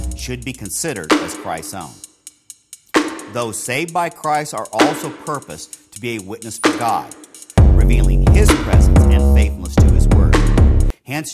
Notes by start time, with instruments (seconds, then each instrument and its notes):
0.04 closed hi-hat
0.11 closed hi-hat
0.19 closed hi-hat
0.42 closed hi-hat
0.54 closed hi-hat
0.65 closed hi-hat
0.88 closed hi-hat
0.96 closed hi-hat
1.04 closed hi-hat
1.11 snare, clap, closed hi-hat
1.35 closed hi-hat
1.58 closed hi-hat
1.65 closed hi-hat
1.73 closed hi-hat
1.81 open hi-hat
2.04 closed hi-hat
2.27 closed hi-hat
2.50 closed hi-hat
2.73 closed hi-hat
2.96 snare, clap, closed hi-hat
3.08 closed hi-hat
3.19 closed hi-hat
3.42 closed hi-hat
3.65 closed hi-hat
3.88 closed hi-hat
4.11 closed hi-hat
4.24 closed hi-hat
4.35 closed hi-hat
4.58 closed hi-hat
4.65 closed hi-hat
4.73 closed hi-hat
4.80 snare, clap, closed hi-hat
5.04 closed hi-hat
5.27 closed hi-hat
5.35 closed hi-hat
5.42 closed hi-hat
5.50 open hi-hat
5.73 closed hi-hat
5.96 closed hi-hat
6.19 closed hi-hat
6.42 closed hi-hat, open hi-hat
6.54 closed hi-hat
6.65 snare, clap, closed hi-hat
6.73 closed hi-hat
6.81 closed hi-hat
6.88 closed hi-hat
7.11 closed hi-hat
7.24 closed hi-hat
7.35 closed hi-hat, open hi-hat
7.42 closed hi-hat
7.50 closed hi-hat
7.58 808-style bass F#1, kick, closed hi-hat
7.81 closed hi-hat
7.93 closed hi-hat
8.04 closed hi-hat
8.27 808-style bass F#1, kick, closed hi-hat
8.35 closed hi-hat
8.42 closed hi-hat
8.50 snare, clap, closed hi-hat
8.73 808-style bass F#1, kick, closed hi-hat
8.96 808-style bass C#2, kick, closed hi-hat
9.04 closed hi-hat
9.11 closed hi-hat
9.19 open hi-hat
9.42 closed hi-hat
9.65 closed hi-hat
9.78 808-style bass D1, kick
9.89 closed hi-hat
10.11 808-style bass D1, kick, closed hi-hat
10.34 snare, clap, closed hi-hat
10.47 closed hi-hat
10.58 808-style bass C#1, kick, closed hi-hat
10.80 closed hi-hat